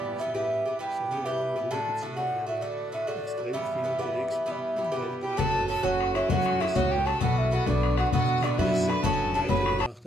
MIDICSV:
0, 0, Header, 1, 7, 480
1, 0, Start_track
1, 0, Tempo, 305188
1, 2689, Time_signature, 12, 3, 24, 8
1, 15509, End_track
2, 0, Start_track
2, 0, Title_t, "Flute"
2, 0, Program_c, 0, 73
2, 0, Note_on_c, 0, 74, 89
2, 313, Note_on_c, 0, 76, 80
2, 337, Note_off_c, 0, 74, 0
2, 538, Note_off_c, 0, 76, 0
2, 561, Note_on_c, 0, 76, 92
2, 1216, Note_off_c, 0, 76, 0
2, 1274, Note_on_c, 0, 79, 81
2, 1968, Note_on_c, 0, 76, 77
2, 1992, Note_off_c, 0, 79, 0
2, 2695, Note_on_c, 0, 81, 91
2, 2718, Note_off_c, 0, 76, 0
2, 3179, Note_off_c, 0, 81, 0
2, 3402, Note_on_c, 0, 78, 102
2, 3859, Note_off_c, 0, 78, 0
2, 3901, Note_on_c, 0, 76, 77
2, 4121, Note_on_c, 0, 74, 86
2, 4144, Note_off_c, 0, 76, 0
2, 4596, Note_off_c, 0, 74, 0
2, 4605, Note_on_c, 0, 76, 79
2, 4840, Note_on_c, 0, 74, 68
2, 4864, Note_off_c, 0, 76, 0
2, 5100, Note_off_c, 0, 74, 0
2, 5115, Note_on_c, 0, 74, 78
2, 5563, Note_on_c, 0, 76, 72
2, 5586, Note_off_c, 0, 74, 0
2, 6311, Note_on_c, 0, 78, 59
2, 6334, Note_off_c, 0, 76, 0
2, 6378, Note_on_c, 0, 76, 84
2, 6401, Note_off_c, 0, 78, 0
2, 7101, Note_on_c, 0, 74, 50
2, 7124, Note_off_c, 0, 76, 0
2, 7179, Note_on_c, 0, 76, 83
2, 7202, Note_off_c, 0, 74, 0
2, 7773, Note_off_c, 0, 76, 0
2, 8220, Note_on_c, 0, 79, 90
2, 8458, Note_on_c, 0, 81, 121
2, 8481, Note_off_c, 0, 79, 0
2, 8946, Note_off_c, 0, 81, 0
2, 8960, Note_on_c, 0, 81, 89
2, 9191, Note_on_c, 0, 78, 104
2, 9214, Note_off_c, 0, 81, 0
2, 9658, Note_off_c, 0, 78, 0
2, 9667, Note_on_c, 0, 76, 90
2, 9885, Note_off_c, 0, 76, 0
2, 9921, Note_on_c, 0, 78, 109
2, 10394, Note_on_c, 0, 76, 95
2, 10418, Note_off_c, 0, 78, 0
2, 10637, Note_on_c, 0, 78, 95
2, 10660, Note_off_c, 0, 76, 0
2, 10865, Note_on_c, 0, 79, 119
2, 10888, Note_off_c, 0, 78, 0
2, 11111, Note_on_c, 0, 81, 102
2, 11135, Note_off_c, 0, 79, 0
2, 11342, Note_off_c, 0, 81, 0
2, 11354, Note_on_c, 0, 78, 99
2, 11612, Note_on_c, 0, 76, 92
2, 11635, Note_off_c, 0, 78, 0
2, 11854, Note_on_c, 0, 78, 98
2, 11877, Note_off_c, 0, 76, 0
2, 12073, Note_off_c, 0, 78, 0
2, 12089, Note_on_c, 0, 74, 107
2, 12525, Note_off_c, 0, 74, 0
2, 12560, Note_on_c, 0, 78, 108
2, 12769, Note_off_c, 0, 78, 0
2, 12789, Note_on_c, 0, 78, 113
2, 13274, Note_on_c, 0, 74, 99
2, 13297, Note_off_c, 0, 78, 0
2, 13505, Note_on_c, 0, 76, 88
2, 13529, Note_off_c, 0, 74, 0
2, 13996, Note_on_c, 0, 83, 98
2, 14020, Note_off_c, 0, 76, 0
2, 14214, Note_off_c, 0, 83, 0
2, 14223, Note_on_c, 0, 81, 106
2, 14668, Note_off_c, 0, 81, 0
2, 14701, Note_on_c, 0, 81, 113
2, 14795, Note_off_c, 0, 81, 0
2, 14935, Note_on_c, 0, 83, 120
2, 15431, Note_on_c, 0, 81, 110
2, 15455, Note_off_c, 0, 83, 0
2, 15509, Note_off_c, 0, 81, 0
2, 15509, End_track
3, 0, Start_track
3, 0, Title_t, "Fiddle"
3, 0, Program_c, 1, 110
3, 8231, Note_on_c, 1, 67, 67
3, 8481, Note_on_c, 1, 69, 86
3, 8504, Note_off_c, 1, 67, 0
3, 8922, Note_off_c, 1, 69, 0
3, 8932, Note_on_c, 1, 69, 84
3, 9175, Note_on_c, 1, 66, 88
3, 9199, Note_off_c, 1, 69, 0
3, 9669, Note_on_c, 1, 64, 74
3, 9693, Note_off_c, 1, 66, 0
3, 9905, Note_on_c, 1, 66, 93
3, 9928, Note_off_c, 1, 64, 0
3, 10393, Note_on_c, 1, 64, 78
3, 10417, Note_off_c, 1, 66, 0
3, 10604, Note_off_c, 1, 64, 0
3, 10613, Note_on_c, 1, 66, 89
3, 10871, Note_on_c, 1, 67, 74
3, 10895, Note_off_c, 1, 66, 0
3, 11092, Note_on_c, 1, 69, 74
3, 11116, Note_off_c, 1, 67, 0
3, 11327, Note_on_c, 1, 66, 84
3, 11351, Note_off_c, 1, 69, 0
3, 11814, Note_off_c, 1, 66, 0
3, 11823, Note_on_c, 1, 66, 86
3, 12046, Note_on_c, 1, 62, 83
3, 12070, Note_off_c, 1, 66, 0
3, 12522, Note_on_c, 1, 66, 73
3, 12546, Note_off_c, 1, 62, 0
3, 12750, Note_off_c, 1, 66, 0
3, 12759, Note_on_c, 1, 66, 94
3, 13236, Note_on_c, 1, 62, 84
3, 13259, Note_off_c, 1, 66, 0
3, 13484, Note_on_c, 1, 64, 83
3, 13507, Note_off_c, 1, 62, 0
3, 13959, Note_on_c, 1, 71, 90
3, 13982, Note_off_c, 1, 64, 0
3, 14205, Note_on_c, 1, 69, 79
3, 14229, Note_off_c, 1, 71, 0
3, 14921, Note_on_c, 1, 71, 83
3, 14945, Note_off_c, 1, 69, 0
3, 15389, Note_off_c, 1, 71, 0
3, 15399, Note_on_c, 1, 69, 88
3, 15509, Note_off_c, 1, 69, 0
3, 15509, End_track
4, 0, Start_track
4, 0, Title_t, "Harp"
4, 0, Program_c, 2, 46
4, 8247, Note_on_c, 2, 67, 62
4, 8464, Note_on_c, 2, 69, 95
4, 8746, Note_on_c, 2, 71, 73
4, 8945, Note_off_c, 2, 69, 0
4, 8951, Note_on_c, 2, 69, 86
4, 9180, Note_on_c, 2, 66, 83
4, 9275, Note_off_c, 2, 67, 0
4, 9646, Note_on_c, 2, 64, 57
4, 9902, Note_off_c, 2, 66, 0
4, 9908, Note_on_c, 2, 66, 79
4, 10371, Note_off_c, 2, 64, 0
4, 10377, Note_on_c, 2, 64, 65
4, 10608, Note_off_c, 2, 66, 0
4, 10615, Note_on_c, 2, 66, 88
4, 10887, Note_on_c, 2, 67, 84
4, 10981, Note_off_c, 2, 66, 0
4, 11114, Note_off_c, 2, 69, 0
4, 11121, Note_on_c, 2, 69, 79
4, 11343, Note_on_c, 2, 66, 91
4, 11438, Note_off_c, 2, 67, 0
4, 11592, Note_off_c, 2, 64, 0
4, 11599, Note_on_c, 2, 64, 75
4, 11807, Note_off_c, 2, 66, 0
4, 11813, Note_on_c, 2, 66, 78
4, 11969, Note_off_c, 2, 71, 0
4, 12060, Note_on_c, 2, 62, 75
4, 12549, Note_off_c, 2, 66, 0
4, 12555, Note_on_c, 2, 66, 71
4, 12778, Note_off_c, 2, 66, 0
4, 12785, Note_on_c, 2, 66, 66
4, 13253, Note_off_c, 2, 62, 0
4, 13259, Note_on_c, 2, 62, 70
4, 13481, Note_off_c, 2, 64, 0
4, 13488, Note_on_c, 2, 64, 88
4, 13730, Note_off_c, 2, 69, 0
4, 13736, Note_on_c, 2, 69, 83
4, 13964, Note_on_c, 2, 71, 95
4, 14195, Note_off_c, 2, 69, 0
4, 14201, Note_on_c, 2, 69, 102
4, 14689, Note_off_c, 2, 69, 0
4, 14695, Note_on_c, 2, 69, 89
4, 14910, Note_off_c, 2, 71, 0
4, 14916, Note_on_c, 2, 71, 96
4, 15392, Note_off_c, 2, 69, 0
4, 15398, Note_on_c, 2, 69, 67
4, 15509, Note_off_c, 2, 62, 0
4, 15509, Note_off_c, 2, 64, 0
4, 15509, Note_off_c, 2, 66, 0
4, 15509, Note_off_c, 2, 69, 0
4, 15509, Note_off_c, 2, 71, 0
4, 15509, End_track
5, 0, Start_track
5, 0, Title_t, "Bouzouki"
5, 0, Program_c, 3, 25
5, 0, Note_on_c, 3, 43, 64
5, 0, Note_on_c, 3, 52, 71
5, 0, Note_on_c, 3, 59, 69
5, 0, Note_on_c, 3, 67, 69
5, 285, Note_off_c, 3, 43, 0
5, 301, Note_off_c, 3, 52, 0
5, 304, Note_off_c, 3, 59, 0
5, 304, Note_on_c, 3, 43, 58
5, 307, Note_off_c, 3, 67, 0
5, 323, Note_on_c, 3, 52, 49
5, 330, Note_on_c, 3, 59, 62
5, 333, Note_on_c, 3, 67, 62
5, 523, Note_off_c, 3, 67, 0
5, 526, Note_off_c, 3, 59, 0
5, 534, Note_off_c, 3, 43, 0
5, 539, Note_off_c, 3, 52, 0
5, 542, Note_on_c, 3, 67, 60
5, 545, Note_on_c, 3, 59, 63
5, 558, Note_on_c, 3, 52, 50
5, 564, Note_on_c, 3, 43, 46
5, 1012, Note_off_c, 3, 67, 0
5, 1023, Note_off_c, 3, 59, 0
5, 1030, Note_off_c, 3, 52, 0
5, 1030, Note_on_c, 3, 67, 52
5, 1032, Note_off_c, 3, 43, 0
5, 1052, Note_on_c, 3, 59, 39
5, 1063, Note_on_c, 3, 52, 43
5, 1240, Note_off_c, 3, 52, 0
5, 1242, Note_on_c, 3, 43, 56
5, 1245, Note_off_c, 3, 59, 0
5, 1249, Note_off_c, 3, 67, 0
5, 1259, Note_on_c, 3, 52, 56
5, 1264, Note_on_c, 3, 59, 65
5, 1268, Note_on_c, 3, 67, 59
5, 1725, Note_off_c, 3, 43, 0
5, 1732, Note_off_c, 3, 52, 0
5, 1743, Note_off_c, 3, 59, 0
5, 1744, Note_on_c, 3, 43, 46
5, 1745, Note_off_c, 3, 67, 0
5, 1751, Note_on_c, 3, 52, 53
5, 1762, Note_on_c, 3, 59, 51
5, 1768, Note_on_c, 3, 67, 59
5, 1955, Note_off_c, 3, 67, 0
5, 1963, Note_off_c, 3, 59, 0
5, 1966, Note_off_c, 3, 52, 0
5, 1974, Note_off_c, 3, 43, 0
5, 1974, Note_on_c, 3, 67, 70
5, 1982, Note_on_c, 3, 59, 60
5, 1985, Note_on_c, 3, 52, 59
5, 1994, Note_on_c, 3, 43, 54
5, 2430, Note_off_c, 3, 67, 0
5, 2441, Note_off_c, 3, 59, 0
5, 2449, Note_on_c, 3, 67, 43
5, 2459, Note_off_c, 3, 52, 0
5, 2460, Note_on_c, 3, 59, 43
5, 2468, Note_off_c, 3, 43, 0
5, 2478, Note_on_c, 3, 52, 41
5, 2684, Note_off_c, 3, 52, 0
5, 2684, Note_off_c, 3, 59, 0
5, 2685, Note_on_c, 3, 45, 83
5, 2687, Note_off_c, 3, 67, 0
5, 2690, Note_on_c, 3, 57, 75
5, 2691, Note_on_c, 3, 50, 75
5, 2703, Note_on_c, 3, 66, 77
5, 3147, Note_off_c, 3, 45, 0
5, 3159, Note_off_c, 3, 50, 0
5, 3166, Note_on_c, 3, 45, 45
5, 3168, Note_off_c, 3, 57, 0
5, 3174, Note_off_c, 3, 66, 0
5, 3178, Note_on_c, 3, 50, 63
5, 3187, Note_on_c, 3, 57, 58
5, 3192, Note_on_c, 3, 66, 59
5, 3387, Note_off_c, 3, 66, 0
5, 3391, Note_off_c, 3, 57, 0
5, 3400, Note_off_c, 3, 50, 0
5, 3406, Note_off_c, 3, 45, 0
5, 3406, Note_on_c, 3, 66, 54
5, 3410, Note_on_c, 3, 57, 57
5, 3419, Note_on_c, 3, 50, 49
5, 3422, Note_on_c, 3, 45, 43
5, 3859, Note_off_c, 3, 66, 0
5, 3872, Note_off_c, 3, 57, 0
5, 3877, Note_on_c, 3, 66, 49
5, 3891, Note_on_c, 3, 57, 44
5, 3892, Note_off_c, 3, 50, 0
5, 3904, Note_off_c, 3, 45, 0
5, 3911, Note_on_c, 3, 50, 43
5, 4104, Note_off_c, 3, 57, 0
5, 4105, Note_off_c, 3, 50, 0
5, 4108, Note_on_c, 3, 45, 48
5, 4110, Note_off_c, 3, 66, 0
5, 4123, Note_on_c, 3, 57, 65
5, 4124, Note_on_c, 3, 50, 63
5, 4129, Note_on_c, 3, 66, 56
5, 4574, Note_off_c, 3, 45, 0
5, 4583, Note_off_c, 3, 50, 0
5, 4593, Note_off_c, 3, 57, 0
5, 4593, Note_on_c, 3, 45, 51
5, 4602, Note_on_c, 3, 50, 56
5, 4605, Note_off_c, 3, 66, 0
5, 4612, Note_on_c, 3, 57, 47
5, 4624, Note_on_c, 3, 66, 58
5, 4813, Note_off_c, 3, 66, 0
5, 4824, Note_off_c, 3, 57, 0
5, 4827, Note_off_c, 3, 50, 0
5, 4831, Note_on_c, 3, 66, 64
5, 4837, Note_off_c, 3, 45, 0
5, 4842, Note_on_c, 3, 57, 56
5, 4846, Note_on_c, 3, 50, 62
5, 4856, Note_on_c, 3, 45, 46
5, 5289, Note_off_c, 3, 66, 0
5, 5308, Note_on_c, 3, 66, 35
5, 5312, Note_off_c, 3, 57, 0
5, 5318, Note_off_c, 3, 50, 0
5, 5331, Note_on_c, 3, 57, 35
5, 5337, Note_on_c, 3, 50, 35
5, 5343, Note_off_c, 3, 45, 0
5, 5556, Note_on_c, 3, 43, 70
5, 5557, Note_off_c, 3, 50, 0
5, 5560, Note_off_c, 3, 66, 0
5, 5563, Note_on_c, 3, 52, 72
5, 5565, Note_off_c, 3, 57, 0
5, 5571, Note_on_c, 3, 59, 75
5, 5574, Note_on_c, 3, 67, 81
5, 6017, Note_off_c, 3, 43, 0
5, 6024, Note_off_c, 3, 52, 0
5, 6030, Note_off_c, 3, 59, 0
5, 6036, Note_on_c, 3, 43, 52
5, 6043, Note_off_c, 3, 67, 0
5, 6043, Note_on_c, 3, 52, 52
5, 6049, Note_on_c, 3, 59, 56
5, 6062, Note_on_c, 3, 67, 58
5, 6250, Note_off_c, 3, 67, 0
5, 6260, Note_off_c, 3, 43, 0
5, 6260, Note_off_c, 3, 59, 0
5, 6262, Note_off_c, 3, 52, 0
5, 6268, Note_on_c, 3, 67, 59
5, 6279, Note_on_c, 3, 43, 50
5, 6279, Note_on_c, 3, 59, 62
5, 6281, Note_on_c, 3, 52, 52
5, 6761, Note_off_c, 3, 67, 0
5, 6770, Note_off_c, 3, 59, 0
5, 6776, Note_off_c, 3, 43, 0
5, 6777, Note_off_c, 3, 52, 0
5, 6780, Note_on_c, 3, 67, 41
5, 6789, Note_on_c, 3, 59, 37
5, 6800, Note_on_c, 3, 52, 32
5, 7001, Note_off_c, 3, 52, 0
5, 7009, Note_off_c, 3, 59, 0
5, 7011, Note_on_c, 3, 43, 62
5, 7018, Note_off_c, 3, 67, 0
5, 7020, Note_on_c, 3, 52, 66
5, 7028, Note_on_c, 3, 59, 57
5, 7036, Note_on_c, 3, 67, 65
5, 7474, Note_off_c, 3, 43, 0
5, 7484, Note_off_c, 3, 52, 0
5, 7493, Note_on_c, 3, 43, 52
5, 7499, Note_off_c, 3, 59, 0
5, 7503, Note_on_c, 3, 52, 50
5, 7508, Note_off_c, 3, 67, 0
5, 7518, Note_on_c, 3, 59, 47
5, 7527, Note_on_c, 3, 67, 55
5, 7713, Note_off_c, 3, 67, 0
5, 7718, Note_off_c, 3, 59, 0
5, 7726, Note_off_c, 3, 52, 0
5, 7732, Note_on_c, 3, 67, 65
5, 7734, Note_off_c, 3, 43, 0
5, 7737, Note_on_c, 3, 59, 56
5, 7744, Note_on_c, 3, 52, 56
5, 7756, Note_on_c, 3, 43, 49
5, 8200, Note_off_c, 3, 67, 0
5, 8219, Note_off_c, 3, 59, 0
5, 8219, Note_on_c, 3, 67, 39
5, 8230, Note_off_c, 3, 52, 0
5, 8235, Note_off_c, 3, 43, 0
5, 8237, Note_on_c, 3, 59, 41
5, 8246, Note_on_c, 3, 52, 36
5, 8447, Note_on_c, 3, 45, 83
5, 8454, Note_off_c, 3, 52, 0
5, 8458, Note_off_c, 3, 67, 0
5, 8461, Note_on_c, 3, 54, 90
5, 8467, Note_off_c, 3, 59, 0
5, 8474, Note_on_c, 3, 61, 78
5, 8478, Note_on_c, 3, 66, 90
5, 8919, Note_off_c, 3, 45, 0
5, 8938, Note_on_c, 3, 45, 66
5, 8941, Note_off_c, 3, 61, 0
5, 8945, Note_off_c, 3, 54, 0
5, 8951, Note_on_c, 3, 54, 61
5, 8959, Note_on_c, 3, 61, 58
5, 8962, Note_off_c, 3, 66, 0
5, 8969, Note_on_c, 3, 66, 67
5, 9151, Note_off_c, 3, 66, 0
5, 9160, Note_off_c, 3, 61, 0
5, 9168, Note_off_c, 3, 45, 0
5, 9169, Note_off_c, 3, 54, 0
5, 9170, Note_on_c, 3, 66, 82
5, 9179, Note_on_c, 3, 61, 64
5, 9187, Note_on_c, 3, 45, 60
5, 9188, Note_on_c, 3, 54, 70
5, 9658, Note_off_c, 3, 61, 0
5, 9667, Note_off_c, 3, 66, 0
5, 9670, Note_off_c, 3, 45, 0
5, 9673, Note_on_c, 3, 66, 51
5, 9677, Note_on_c, 3, 61, 56
5, 9685, Note_off_c, 3, 54, 0
5, 9691, Note_on_c, 3, 54, 52
5, 9886, Note_off_c, 3, 54, 0
5, 9894, Note_off_c, 3, 61, 0
5, 9904, Note_off_c, 3, 66, 0
5, 9905, Note_on_c, 3, 45, 74
5, 9905, Note_on_c, 3, 54, 76
5, 9913, Note_on_c, 3, 61, 81
5, 9923, Note_on_c, 3, 66, 69
5, 10367, Note_off_c, 3, 45, 0
5, 10386, Note_on_c, 3, 45, 58
5, 10393, Note_off_c, 3, 54, 0
5, 10393, Note_off_c, 3, 61, 0
5, 10399, Note_on_c, 3, 54, 56
5, 10410, Note_off_c, 3, 66, 0
5, 10413, Note_on_c, 3, 61, 64
5, 10417, Note_on_c, 3, 66, 57
5, 10600, Note_off_c, 3, 66, 0
5, 10605, Note_off_c, 3, 61, 0
5, 10613, Note_off_c, 3, 54, 0
5, 10619, Note_on_c, 3, 66, 74
5, 10620, Note_off_c, 3, 45, 0
5, 10624, Note_on_c, 3, 61, 65
5, 10632, Note_on_c, 3, 54, 75
5, 10639, Note_on_c, 3, 45, 70
5, 11091, Note_off_c, 3, 66, 0
5, 11096, Note_off_c, 3, 61, 0
5, 11097, Note_on_c, 3, 66, 48
5, 11115, Note_off_c, 3, 45, 0
5, 11115, Note_on_c, 3, 61, 43
5, 11119, Note_off_c, 3, 54, 0
5, 11125, Note_on_c, 3, 54, 42
5, 11333, Note_on_c, 3, 47, 86
5, 11335, Note_off_c, 3, 66, 0
5, 11337, Note_off_c, 3, 54, 0
5, 11342, Note_off_c, 3, 61, 0
5, 11343, Note_on_c, 3, 50, 77
5, 11348, Note_on_c, 3, 59, 81
5, 11359, Note_on_c, 3, 66, 88
5, 11798, Note_off_c, 3, 47, 0
5, 11810, Note_off_c, 3, 50, 0
5, 11810, Note_off_c, 3, 59, 0
5, 11816, Note_on_c, 3, 47, 59
5, 11828, Note_on_c, 3, 59, 60
5, 11829, Note_on_c, 3, 50, 66
5, 11841, Note_off_c, 3, 66, 0
5, 11848, Note_on_c, 3, 66, 69
5, 12034, Note_off_c, 3, 66, 0
5, 12049, Note_off_c, 3, 50, 0
5, 12050, Note_off_c, 3, 59, 0
5, 12053, Note_on_c, 3, 66, 61
5, 12054, Note_off_c, 3, 47, 0
5, 12068, Note_on_c, 3, 50, 53
5, 12069, Note_on_c, 3, 59, 75
5, 12081, Note_on_c, 3, 47, 57
5, 12539, Note_off_c, 3, 59, 0
5, 12541, Note_off_c, 3, 66, 0
5, 12547, Note_on_c, 3, 66, 51
5, 12548, Note_off_c, 3, 50, 0
5, 12554, Note_off_c, 3, 47, 0
5, 12558, Note_on_c, 3, 59, 47
5, 12572, Note_on_c, 3, 50, 46
5, 12772, Note_off_c, 3, 50, 0
5, 12774, Note_off_c, 3, 59, 0
5, 12779, Note_off_c, 3, 66, 0
5, 12783, Note_on_c, 3, 47, 67
5, 12791, Note_on_c, 3, 50, 73
5, 12793, Note_on_c, 3, 59, 74
5, 12802, Note_on_c, 3, 66, 82
5, 13232, Note_off_c, 3, 47, 0
5, 13251, Note_on_c, 3, 47, 60
5, 13255, Note_off_c, 3, 50, 0
5, 13260, Note_off_c, 3, 59, 0
5, 13274, Note_on_c, 3, 50, 62
5, 13278, Note_off_c, 3, 66, 0
5, 13279, Note_on_c, 3, 59, 61
5, 13284, Note_on_c, 3, 66, 60
5, 13489, Note_off_c, 3, 47, 0
5, 13491, Note_off_c, 3, 59, 0
5, 13494, Note_off_c, 3, 66, 0
5, 13501, Note_off_c, 3, 50, 0
5, 13510, Note_on_c, 3, 59, 63
5, 13513, Note_on_c, 3, 66, 80
5, 13516, Note_on_c, 3, 50, 70
5, 13527, Note_on_c, 3, 47, 60
5, 13969, Note_off_c, 3, 59, 0
5, 13969, Note_off_c, 3, 66, 0
5, 13975, Note_on_c, 3, 66, 54
5, 13983, Note_off_c, 3, 50, 0
5, 13988, Note_on_c, 3, 59, 39
5, 13995, Note_off_c, 3, 47, 0
5, 14002, Note_on_c, 3, 50, 42
5, 14210, Note_off_c, 3, 50, 0
5, 14210, Note_off_c, 3, 66, 0
5, 14212, Note_on_c, 3, 45, 83
5, 14217, Note_off_c, 3, 59, 0
5, 14217, Note_on_c, 3, 54, 89
5, 14225, Note_on_c, 3, 61, 95
5, 14229, Note_on_c, 3, 66, 102
5, 14675, Note_off_c, 3, 45, 0
5, 14690, Note_off_c, 3, 54, 0
5, 14694, Note_on_c, 3, 45, 66
5, 14702, Note_off_c, 3, 61, 0
5, 14705, Note_off_c, 3, 66, 0
5, 14709, Note_on_c, 3, 54, 73
5, 14709, Note_on_c, 3, 61, 66
5, 14722, Note_on_c, 3, 66, 60
5, 14901, Note_off_c, 3, 66, 0
5, 14910, Note_off_c, 3, 61, 0
5, 14919, Note_off_c, 3, 54, 0
5, 14919, Note_on_c, 3, 66, 75
5, 14924, Note_off_c, 3, 45, 0
5, 14929, Note_on_c, 3, 61, 61
5, 14938, Note_on_c, 3, 54, 61
5, 14942, Note_on_c, 3, 45, 57
5, 15373, Note_off_c, 3, 66, 0
5, 15391, Note_on_c, 3, 66, 53
5, 15401, Note_off_c, 3, 54, 0
5, 15405, Note_off_c, 3, 61, 0
5, 15411, Note_on_c, 3, 61, 47
5, 15420, Note_off_c, 3, 45, 0
5, 15420, Note_on_c, 3, 54, 48
5, 15509, Note_off_c, 3, 54, 0
5, 15509, Note_off_c, 3, 61, 0
5, 15509, Note_off_c, 3, 66, 0
5, 15509, End_track
6, 0, Start_track
6, 0, Title_t, "Upright bass"
6, 0, Program_c, 4, 32
6, 8465, Note_on_c, 4, 30, 94
6, 9026, Note_off_c, 4, 30, 0
6, 9184, Note_on_c, 4, 30, 94
6, 9746, Note_off_c, 4, 30, 0
6, 9907, Note_on_c, 4, 42, 89
6, 10467, Note_off_c, 4, 42, 0
6, 10621, Note_on_c, 4, 37, 101
6, 11183, Note_off_c, 4, 37, 0
6, 11339, Note_on_c, 4, 35, 90
6, 11900, Note_off_c, 4, 35, 0
6, 12066, Note_on_c, 4, 35, 92
6, 12624, Note_off_c, 4, 35, 0
6, 12784, Note_on_c, 4, 47, 84
6, 13342, Note_off_c, 4, 47, 0
6, 13498, Note_on_c, 4, 42, 107
6, 14057, Note_off_c, 4, 42, 0
6, 14205, Note_on_c, 4, 30, 96
6, 14768, Note_off_c, 4, 30, 0
6, 14928, Note_on_c, 4, 30, 97
6, 15489, Note_off_c, 4, 30, 0
6, 15509, End_track
7, 0, Start_track
7, 0, Title_t, "Bodhran"
7, 8474, Note_on_c, 9, 64, 78
7, 8631, Note_off_c, 9, 64, 0
7, 9178, Note_on_c, 9, 64, 77
7, 9336, Note_off_c, 9, 64, 0
7, 9445, Note_on_c, 9, 64, 61
7, 9603, Note_off_c, 9, 64, 0
7, 9674, Note_on_c, 9, 64, 65
7, 9831, Note_off_c, 9, 64, 0
7, 9900, Note_on_c, 9, 64, 88
7, 10058, Note_off_c, 9, 64, 0
7, 10159, Note_on_c, 9, 64, 65
7, 10317, Note_off_c, 9, 64, 0
7, 10398, Note_on_c, 9, 64, 61
7, 10556, Note_off_c, 9, 64, 0
7, 10630, Note_on_c, 9, 64, 98
7, 10787, Note_off_c, 9, 64, 0
7, 10889, Note_on_c, 9, 64, 31
7, 11047, Note_off_c, 9, 64, 0
7, 11120, Note_on_c, 9, 64, 57
7, 11278, Note_off_c, 9, 64, 0
7, 11341, Note_on_c, 9, 64, 79
7, 11498, Note_off_c, 9, 64, 0
7, 12057, Note_on_c, 9, 64, 83
7, 12214, Note_off_c, 9, 64, 0
7, 12320, Note_on_c, 9, 64, 63
7, 12477, Note_off_c, 9, 64, 0
7, 12542, Note_on_c, 9, 64, 76
7, 12700, Note_off_c, 9, 64, 0
7, 12777, Note_on_c, 9, 64, 91
7, 12934, Note_off_c, 9, 64, 0
7, 13252, Note_on_c, 9, 64, 71
7, 13410, Note_off_c, 9, 64, 0
7, 13496, Note_on_c, 9, 64, 83
7, 13654, Note_off_c, 9, 64, 0
7, 13754, Note_on_c, 9, 64, 28
7, 13911, Note_off_c, 9, 64, 0
7, 13990, Note_on_c, 9, 64, 60
7, 14147, Note_off_c, 9, 64, 0
7, 14213, Note_on_c, 9, 64, 82
7, 14370, Note_off_c, 9, 64, 0
7, 14928, Note_on_c, 9, 64, 94
7, 15085, Note_off_c, 9, 64, 0
7, 15193, Note_on_c, 9, 64, 74
7, 15351, Note_off_c, 9, 64, 0
7, 15417, Note_on_c, 9, 64, 81
7, 15509, Note_off_c, 9, 64, 0
7, 15509, End_track
0, 0, End_of_file